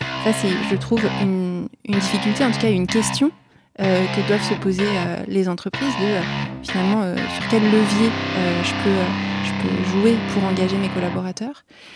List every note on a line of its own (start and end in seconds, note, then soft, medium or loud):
0.01 0.48 C2 loud
0.49 0.73 C#2 loud
0.73 0.93 C2 medium
0.97 1.21 C2 loud
1.93 2.40 C2 loud
2.40 2.64 C#2 loud
2.64 2.84 C2 medium
2.89 3.12 C2 loud
3.84 4.30 C2 loud
4.31 4.54 C#2 loud
4.56 4.74 C2 medium
4.79 5.02 C2 loud
5.74 6.20 C2 loud
6.20 6.44 C#2 loud
6.45 6.64 C2 medium
6.69 6.92 C2 loud
7.17 7.39 F2 medium
7.40 7.61 C2 medium
7.62 11.12 C2 loud
7.62 11.14 G2 loud
7.62 11.15 C3 loud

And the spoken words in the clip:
ça, c'est, je trouve, une, une, difficulté, en tout cas une question que doivent se poser les entreprises de finalement sur quel levier je, peux, je peux jouer pour engager mes collaborateurs.